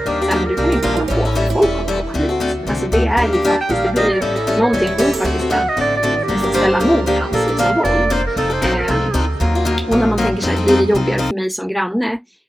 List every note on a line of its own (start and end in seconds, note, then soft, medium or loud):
0.00 0.10 A#4 medium
0.06 0.47 D#2 medium
0.06 0.20 D#3 medium
0.06 0.21 G3 medium
0.06 0.21 A#3 medium
0.06 0.21 D4 medium
0.06 0.20 G4 medium
0.06 0.48 G4 medium
0.22 0.30 A#3 soft
0.22 0.30 D4 soft
0.22 0.31 G4 soft
0.31 0.42 D#3 medium
0.31 0.42 G3 medium
0.31 0.42 A#3 medium
0.31 0.42 D4 medium
0.31 0.42 G4 medium
0.46 0.99 A#4 medium
0.57 0.80 C2 medium
0.57 0.76 D#3 soft
0.57 0.76 G3 medium
0.57 0.76 A#3 medium
0.57 0.76 D4 medium
0.57 0.76 G4 medium
0.72 0.82 G4 medium
0.83 1.06 A#1 medium
0.83 0.94 D#3 medium
0.83 0.94 G3 medium
0.83 0.94 A#3 medium
0.83 0.94 D4 medium
0.83 0.99 F4 medium
0.83 0.94 G4 medium
0.97 1.02 D#4 medium
1.08 1.52 A1 medium
1.08 1.24 E3 soft
1.08 1.24 G3 medium
1.08 1.50 C#4 medium
1.08 1.25 C#4 medium
1.08 1.25 E4 medium
1.08 1.24 A4 medium
1.25 1.35 C#4 soft
1.25 1.35 E4 soft
1.25 1.35 A4 medium
1.35 1.46 E3 medium
1.35 1.46 G3 medium
1.35 1.46 C#4 medium
1.35 1.47 E4 medium
1.35 1.47 A4 medium
1.50 1.99 E4 medium
1.62 2.04 E1 medium
1.62 1.80 E3 soft
1.62 1.80 G3 soft
1.62 1.81 C#4 medium
1.62 1.81 E4 medium
1.62 1.81 A4 medium
1.88 1.98 E3 medium
1.88 1.98 G3 medium
1.88 1.98 C#4 medium
1.88 1.99 E4 medium
1.88 1.99 A4 medium
2.14 2.55 D2 medium
2.14 2.28 D3 medium
2.14 2.29 A3 medium
2.14 2.29 C4 medium
2.14 2.29 F#4 medium
2.14 2.28 A4 medium
2.29 2.40 C4 soft
2.29 2.40 F#4 soft
2.29 2.39 A4 soft
2.40 2.50 D3 medium
2.40 2.51 A3 medium
2.40 2.51 C4 medium
2.40 2.51 F#4 medium
2.40 2.51 A4 medium
2.66 2.88 C2 medium
2.66 2.85 D3 soft
2.66 2.85 A3 medium
2.66 2.85 C4 medium
2.66 2.85 F#4 medium
2.66 2.85 A4 medium
2.91 3.14 D2 medium
2.91 3.02 D3 medium
2.91 3.03 A3 medium
2.91 3.03 C4 medium
2.91 3.03 F#4 medium
2.91 3.03 A4 medium
3.17 3.58 D#2 medium
3.17 3.32 D#3 soft
3.17 3.32 G3 medium
3.17 3.32 A#3 medium
3.17 3.32 D4 medium
3.17 3.32 G4 medium
3.33 3.43 A#3 soft
3.33 3.44 D4 soft
3.33 3.43 G4 soft
3.45 3.54 D#3 medium
3.45 3.54 G3 medium
3.45 3.55 A#3 medium
3.45 3.55 D4 medium
3.45 3.55 G4 medium
3.45 3.59 A5 medium
3.61 3.74 G5 medium
3.69 4.11 A#1 medium
3.69 3.88 D#3 soft
3.69 3.88 G3 soft
3.69 3.88 A#3 medium
3.69 3.88 D4 medium
3.69 3.88 G4 medium
3.69 3.86 F5 medium
3.86 3.91 F5 medium
3.96 4.06 D#3 medium
3.96 4.06 G3 medium
3.96 4.06 A#3 medium
3.96 4.06 D4 medium
3.96 4.06 G4 medium
3.96 4.14 D#5 medium
4.13 4.23 D5 medium
4.21 4.63 A1 medium
4.21 4.36 E3 medium
4.21 4.36 G3 medium
4.21 4.36 C#4 medium
4.21 4.35 E4 medium
4.21 4.35 A4 medium
4.21 4.64 A4 medium
4.36 4.46 C#4 soft
4.36 4.47 E4 soft
4.36 4.47 A4 soft
4.47 4.58 E3 medium
4.47 4.58 G3 medium
4.47 4.58 C#4 medium
4.47 4.58 E4 medium
4.47 4.58 A4 medium
4.63 5.14 C#5 medium
4.72 5.14 E1 medium
4.72 4.92 E3 soft
4.72 4.92 G3 medium
4.72 4.92 C#4 medium
4.72 4.92 E4 medium
4.72 4.92 A4 medium
4.87 4.98 E4 medium
4.98 5.10 E3 medium
4.98 5.09 G3 medium
4.98 5.10 C#4 medium
4.98 5.10 E4 medium
4.98 5.13 G4 medium
4.98 5.10 A4 medium
5.13 5.25 A4 medium
5.24 5.66 D2 medium
5.24 5.39 D3 medium
5.24 5.39 A3 medium
5.24 5.39 C4 medium
5.24 5.39 F#4 medium
5.24 5.46 F#4 medium
5.24 5.38 A4 medium
5.39 5.50 C4 soft
5.39 5.49 F#4 soft
5.39 5.49 A4 soft
5.50 5.61 D3 medium
5.50 5.61 A3 medium
5.50 5.61 C4 medium
5.50 5.61 F#4 medium
5.50 5.61 A4 medium
5.50 5.70 F#5 medium
5.69 5.78 D#5 medium
5.77 6.18 A1 medium
5.77 5.95 D3 medium
5.77 5.95 A3 soft
5.77 5.95 C4 medium
5.77 5.95 F#4 medium
5.77 5.96 A4 medium
5.81 5.93 D5 medium
5.97 6.25 D5 medium
6.03 6.13 D3 medium
6.03 6.13 A3 medium
6.03 6.14 C4 medium
6.03 6.14 F#4 medium
6.03 6.14 A4 medium
6.23 7.09 G4 medium
6.28 6.70 G1 medium
6.28 6.43 D3 medium
6.28 6.43 F3 medium
6.28 6.43 A#3 medium
6.28 6.42 D4 medium
6.28 6.41 G4 medium
6.42 6.53 A#3 soft
6.42 6.53 D4 soft
6.42 6.53 G4 soft
6.42 6.54 A#4 medium
6.54 6.65 D3 medium
6.54 6.65 F3 medium
6.54 6.65 A#3 medium
6.54 6.65 D4 medium
6.54 6.65 G4 medium
6.54 6.80 C5 medium
6.79 7.21 D2 medium
6.79 6.99 D3 soft
6.79 6.99 F3 medium
6.79 6.99 A#3 medium
6.79 6.99 D4 medium
6.79 6.99 G4 medium
6.79 7.05 A#4 medium
7.06 7.17 D3 medium
7.06 7.17 F3 medium
7.06 7.17 A#3 medium
7.06 7.17 D4 medium
7.06 7.31 G4 medium
7.06 7.17 G4 medium
7.32 7.74 A#1 medium
7.32 7.47 D3 medium
7.32 7.47 F3 medium
7.32 7.47 A#3 medium
7.32 7.47 D4 medium
7.32 7.47 A4 medium
7.32 7.57 A4 medium
7.48 7.58 A#3 soft
7.48 7.58 D4 soft
7.48 7.58 A4 medium
7.59 7.69 D3 medium
7.59 7.69 F3 medium
7.59 7.69 A#3 medium
7.59 7.69 D4 medium
7.59 7.69 A4 medium
7.59 7.85 F5 medium
7.84 8.25 F1 medium
7.84 8.03 D3 medium
7.84 8.03 F3 medium
7.84 8.03 A#3 medium
7.84 8.03 D4 medium
7.84 8.03 A4 medium
7.84 8.14 D5 medium
8.10 8.20 D3 medium
8.10 8.21 F3 medium
8.10 8.20 A#3 medium
8.10 8.21 D4 medium
8.10 8.21 A4 medium
8.10 8.26 C5 medium
8.27 8.36 A#4 medium
8.36 8.57 F1 medium
8.36 8.51 F3 medium
8.36 8.50 C4 medium
8.36 8.50 D#4 medium
8.36 8.55 A4 medium
8.36 8.49 A4 medium
8.50 8.61 C4 soft
8.50 8.61 D#4 medium
8.50 8.61 A4 medium
8.50 8.81 C5 medium
8.62 8.84 A#1 medium
8.62 8.72 F3 medium
8.62 8.72 C4 medium
8.62 8.72 D#4 medium
8.62 8.73 A4 medium
8.80 8.89 A#4 medium
8.88 9.10 C2 medium
8.88 9.06 F3 medium
8.88 9.06 C4 medium
8.88 9.06 D#4 medium
8.88 9.06 A4 medium
8.88 9.27 A4 medium
9.14 9.36 D2 medium
9.14 9.24 F3 medium
9.14 9.24 C4 medium
9.14 9.24 D#4 medium
9.14 9.25 A4 medium
9.40 9.81 D#2 medium
9.40 9.54 D#3 medium
9.40 9.54 F#3 medium
9.40 9.54 A#3 medium
9.40 9.54 F4 medium
9.55 9.65 F#3 soft
9.55 9.65 A#3 medium
9.55 9.65 F4 medium
9.65 9.75 D#3 medium
9.65 9.76 F#3 medium
9.65 9.76 A#3 medium
9.65 9.76 F4 medium
9.91 10.32 A#1 medium
9.91 10.09 D#3 medium
9.91 10.10 F#3 medium
9.91 10.10 A#3 medium
9.91 10.10 F4 medium
10.18 10.27 D#3 medium
10.18 10.28 F#3 medium
10.18 10.28 A#3 medium
10.18 10.28 F4 medium
10.42 10.83 F2 medium
10.42 10.57 F3 medium
10.42 10.57 C4 medium
10.42 10.57 D#4 medium
10.42 10.55 A4 medium
10.56 10.67 C4 soft
10.56 10.67 D#4 soft
10.56 10.67 A4 medium
10.68 10.78 F3 medium
10.68 10.78 C4 medium
10.68 10.79 D#4 medium
10.68 10.79 A4 medium
10.93 11.31 C2 medium
10.93 11.13 F3 medium
10.93 11.13 C4 medium
10.93 11.13 D#4 medium
10.93 11.13 A4 medium
11.18 11.29 F3 medium
11.18 11.30 C4 medium
11.18 11.30 D#4 medium
11.18 11.30 A4 medium